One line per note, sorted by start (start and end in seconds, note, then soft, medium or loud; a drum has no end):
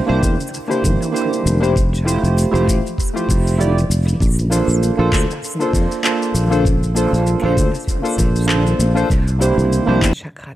0.07 0.19 C2 loud
0.07 0.33 A#3 medium
0.07 0.34 D4 medium
0.07 0.34 E4 medium
0.07 0.34 G4 medium
0.07 0.35 C5 loud
0.23 0.35 E2 medium
0.23 kick loud
0.23 shaker medium
0.40 shaker soft
0.54 shaker soft
0.68 1.10 A#3 medium
0.68 1.10 D4 medium
0.68 1.11 E4 medium
0.68 1.11 G4 medium
0.68 1.11 C5 medium
0.68 shaker soft
0.84 0.96 G1 medium
0.84 kick medium
0.84 shaker medium
1.02 shaker soft
1.12 1.57 A#3 medium
1.12 1.57 D4 medium
1.12 1.58 E4 medium
1.12 1.58 G4 medium
1.12 1.58 C5 medium
1.16 shaker soft
1.33 shaker soft
1.46 2.16 F1 medium
1.46 shaker medium
1.60 1.73 A#3 medium
1.60 1.73 D4 medium
1.60 1.74 E4 medium
1.60 1.74 G4 medium
1.60 1.74 C5 medium
1.60 shaker soft
1.76 kick loud
1.76 shaker soft
1.95 shaker soft
2.04 2.49 A3 medium
2.04 2.49 E4 medium
2.04 2.49 F4 medium
2.04 2.50 G4 medium
2.04 2.50 C5 medium
2.04 shaker medium
2.23 2.44 F1 medium
2.23 shaker soft
2.38 shaker soft
2.51 2.64 F1 loud
2.51 2.78 A3 medium
2.51 2.78 E4 medium
2.51 2.79 F4 medium
2.51 2.79 G4 medium
2.51 2.79 C5 medium
2.51 shaker soft
2.68 2.80 A1 medium
2.68 kick loud
2.68 shaker medium
2.87 shaker soft
2.98 kick medium
2.98 shaker soft
3.13 3.55 A3 medium
3.13 3.56 E4 medium
3.13 3.56 F4 medium
3.13 3.56 G4 medium
3.13 3.56 C5 medium
3.13 shaker soft
3.29 3.84 F1 medium
3.29 kick medium
3.29 shaker medium
3.47 shaker soft
3.58 3.77 A3 medium
3.58 3.77 E4 medium
3.58 3.77 F4 medium
3.58 3.78 G4 medium
3.58 3.78 D5 medium
3.58 shaker soft
3.78 shaker soft
3.90 4.13 F1 medium
3.90 shaker medium
4.08 shaker soft
4.20 4.61 A#1 medium
4.20 kick loud
4.20 shaker soft
4.39 shaker soft
4.50 4.94 A#3 medium
4.50 4.94 D4 medium
4.50 4.95 F4 medium
4.50 4.95 A4 medium
4.50 4.95 C5 medium
4.50 shaker medium
4.68 4.89 A#1 medium
4.68 shaker soft
4.83 shaker soft
4.97 5.09 A#1 medium
4.97 5.24 A#3 medium
4.97 5.24 D4 medium
4.97 5.24 F4 medium
4.97 5.24 A4 medium
4.97 5.25 C5 medium
5.12 5.25 D2 medium
5.12 kick medium
5.12 clap medium
5.12 shaker medium
5.31 shaker soft
5.44 shaker soft
5.59 6.00 A#3 medium
5.59 6.01 D4 medium
5.59 6.01 F4 medium
5.59 6.01 A4 medium
5.59 6.02 C5 medium
5.59 shaker soft
5.73 5.86 F2 medium
5.73 kick medium
5.73 shaker medium
5.91 shaker soft
6.03 6.47 A#3 medium
6.03 6.47 D4 medium
6.03 6.48 F4 medium
6.03 6.48 A4 medium
6.03 6.48 C5 medium
6.03 clap medium
6.03 shaker soft
6.22 shaker soft
6.34 7.05 A#1 medium
6.34 shaker medium
6.50 6.65 A#3 medium
6.50 6.66 D4 medium
6.50 6.66 F4 medium
6.50 6.66 A4 medium
6.50 6.67 C5 medium
6.50 shaker soft
6.65 kick loud
6.65 shaker soft
6.83 shaker soft
6.95 7.39 A#3 medium
6.95 7.39 D4 medium
6.95 7.39 F4 medium
6.95 7.40 A4 medium
6.95 7.40 C5 medium
6.95 shaker medium
7.13 7.34 A#1 medium
7.13 shaker soft
7.27 shaker soft
7.42 7.53 A#1 loud
7.42 7.68 A#3 medium
7.42 7.69 D4 medium
7.42 7.69 F4 medium
7.42 7.70 A4 medium
7.42 7.70 C5 loud
7.57 7.69 D2 medium
7.57 kick medium
7.57 shaker medium
7.74 shaker soft
7.88 kick medium
7.88 shaker soft
8.02 8.44 A#3 medium
8.02 8.45 D4 medium
8.02 8.45 F4 medium
8.02 8.45 A4 medium
8.02 8.46 C5 medium
8.02 shaker soft
8.18 8.74 A#1 loud
8.18 kick medium
8.18 shaker medium
8.36 shaker soft
8.46 8.91 A#3 medium
8.46 8.92 D4 medium
8.46 8.92 F4 medium
8.46 8.92 A4 medium
8.46 8.93 C5 medium
8.46 clap medium
8.46 shaker soft
8.67 shaker soft
8.79 9.03 A#1 medium
8.79 shaker medium
8.95 9.08 A#3 medium
8.95 9.08 D4 medium
8.95 9.08 F4 medium
8.95 9.08 A4 medium
8.95 9.09 C5 loud
8.95 shaker soft
9.10 9.50 C2 medium
9.10 kick loud
9.10 shaker soft
9.28 shaker soft
9.39 9.83 A#3 medium
9.39 9.84 D4 medium
9.39 9.84 E4 medium
9.39 9.84 G4 medium
9.39 9.85 C5 medium
9.39 shaker medium
9.58 9.79 C2 medium
9.58 shaker soft
9.72 shaker soft
9.86 9.98 C2 loud
9.86 10.13 A#3 medium
9.86 10.13 D4 medium
9.86 10.13 E4 medium
9.86 10.13 G4 medium
9.86 10.13 C5 loud
10.02 10.13 E2 medium
10.02 kick medium
10.02 clap medium
10.02 shaker medium